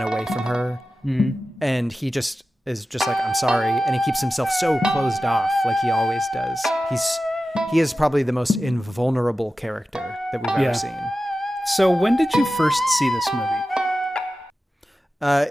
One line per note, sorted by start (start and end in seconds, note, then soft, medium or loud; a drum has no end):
0.00 0.74 F#5 loud
0.07 0.11 F#4 soft
0.12 0.17 F#4 medium
0.19 0.24 F#4 soft
0.27 0.31 F#4 medium
0.27 taiko high soft
0.32 0.37 F#4 soft
0.38 0.45 F#4 medium
0.46 0.53 F#4 medium
0.55 0.60 F#4 medium
1.19 taiko high medium
3.00 3.43 G4 medium
3.00 3.44 G5 loud
3.00 taiko rim medium
3.48 4.79 G4 medium
3.48 4.34 G5 loud
4.42 4.91 F#5 loud
4.83 6.62 G4 medium
4.83 taiko high medium
4.89 6.71 G5 loud
6.65 7.53 E4 medium
6.65 taiko rim medium
6.69 8.06 E5 medium
7.55 7.86 E4 medium
7.55 taiko high soft
7.86 8.00 C#4 medium
8.50 taiko high medium
9.95 10.41 F#4 medium
9.95 10.41 F#5 medium
10.44 12.32 G4 medium
10.44 11.10 G5 medium
10.44 taiko rim medium
11.10 11.28 G#5 medium
11.28 11.47 G5 medium
11.47 11.65 G#5 medium
11.65 12.30 G5 medium
12.32 13.22 B4 medium
12.32 13.27 B5 loud
12.32 taiko high medium
13.25 13.69 G4 medium
13.25 13.68 G5 loud
13.69 14.31 F#5 loud
13.77 14.34 F#4 medium
14.17 taiko rim medium